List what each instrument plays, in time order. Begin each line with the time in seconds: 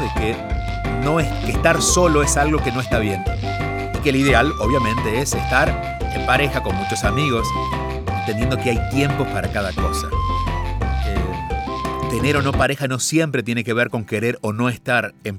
Already playing: flute A5
0.16 upright bass E2, clean electric guitar C4 E4 A4, flute G5, bombo low, bombo rim, high conga, high timbale, low timbale, short guiro
0.32 clean electric guitar C4 E4 A4, high timbale, short guiro
0.37 flute F5
0.50 upright bass G1, bombo low, high timbale, long guiro
0.68 low conga
0.85 clean electric guitar B3 D4 G4, bombo rim, high conga, high timbale, short guiro
1.02 high timbale, short guiro
1.19 upright bass G1, high timbale, long guiro
1.31 high timbale
1.43 low timbale
1.54 upright bass B1, clean electric guitar B3 D4 G4, flute D6, bombo low, bombo rim, high conga, low conga, short guiro
1.70 clean electric guitar B3 D4 G4, short guiro
1.77 low timbale
1.89 upright bass C2, flute C6, bombo low, cowbell, high conga, long guiro
2.05 clean electric guitar C4 E4 G4
2.23 clean electric guitar C4 E4 A4, flute B5, bombo rim, cowbell, high conga, short guiro
2.40 flute A5, short guiro
2.57 upright bass G2, flute G5, bombo rim, cowbell, high conga, low conga, long guiro
2.84 flute E5
2.91 upright bass G2, clean electric guitar C4 E4 G4, bombo low, bombo rim, cowbell, high conga, low timbale, short guiro
3.04 flute G5
3.09 short guiro
3.26 upright bass G1, flute F5, bombo low, cowbell, high conga, low conga, long guiro
3.43 clean electric guitar B3 D4 G4, flute F5
3.59 clean electric guitar B3 D4 G4, bombo rim, cowbell, high conga, short guiro
3.78 short guiro
3.94 upright bass D2, bombo rim, cowbell, high conga, low conga, long guiro
4.21 flute E6
4.27 upright bass D2, clean electric guitar B3 D4 G4, flute D6, bombo low, bombo rim, cowbell, high conga, short guiro
4.46 short guiro
4.63 upright bass F1, flute C6, bombo low, cowbell, high conga, long guiro
4.80 clean electric guitar C4 F4 A4
4.97 clean electric guitar C4 F4 A4, flute B5, bombo rim, cowbell, high conga, short guiro
5.14 flute A5, short guiro
5.32 upright bass C2, flute G5, bombo rim, cowbell, high conga, low conga, long guiro
5.66 upright bass C2, clean electric guitar C4 F4 A4, flute F5, bombo low, bombo rim, cowbell, high conga, short guiro
5.83 short guiro
6.00 upright bass C2, flute G5, bombo low, cowbell, high conga, low conga, long guiro
6.16 clean electric guitar C4 E4 G4
6.34 clean electric guitar C4 E4 A4, bombo rim, cowbell, high conga, short guiro
6.51 flute A5, short guiro
6.69 upright bass G2, flute G5, bombo rim, cowbell, high conga, low conga, long guiro
7.03 upright bass G2, clean electric guitar C4 E4 G4, flute D6, bombo low, bombo rim, cowbell, high conga, low conga, short guiro
7.20 short guiro
7.37 upright bass C2, flute C6, bombo low, cowbell, high conga, long guiro
7.55 clean electric guitar C4 E4 G4
7.71 clean electric guitar C4 E4 G4, flute B5, bombo rim, cowbell, high conga, short guiro
7.89 short guiro
8.07 upright bass G2, flute G5, bombo rim, cowbell, high conga, low conga, long guiro
8.32 flute E5
8.41 upright bass G2, clean electric guitar C4 E4 G4, bombo low, bombo rim, cowbell, high conga, short guiro
8.55 flute G5, short guiro
8.75 upright bass G1, flute F5, bombo low, cowbell, high conga, low conga, long guiro
8.92 clean electric guitar B3 D4 G4, flute F5
9.08 clean electric guitar B3 D4 G4, bombo rim, cowbell, high conga, short guiro
9.27 short guiro
9.44 upright bass D2, cowbell, high conga, low conga, long guiro
9.77 upright bass D2, clean electric guitar B3 D4 G4, flute D6, bombo low, bombo rim, cowbell, high conga, low conga, short guiro
9.95 short guiro
10.11 upright bass F1, flute C6, bombo low, cowbell, high conga, long guiro
10.29 clean electric guitar C4 F4 A4
10.46 clean electric guitar C4 F4 A4, flute B5, bombo rim, cowbell, high conga, short guiro
10.63 flute A5, short guiro
10.81 upright bass C2, flute G5, bombo rim, cowbell, high conga, low conga, long guiro
11.02 flute F5
11.16 upright bass C2, clean electric guitar C4 F4 A4, bombo low, bombo rim, cowbell, high conga, short guiro
11.26 flute A5
11.33 short guiro
11.50 upright bass C2, flute G5, bombo low, cowbell, high conga, long guiro
11.67 clean electric guitar C4 E4 G4, flute C6
11.84 clean electric guitar C4 E4 G4, bombo rim, cowbell, high conga, short guiro
12.03 high conga, short guiro
12.19 upright bass G2, cowbell, high conga, high timbale, long guiro
12.36 low conga, high timbale
12.53 upright bass G2, clean electric guitar C4 E4 G4, bombo low, bombo rim, cowbell, low conga, low timbale, short guiro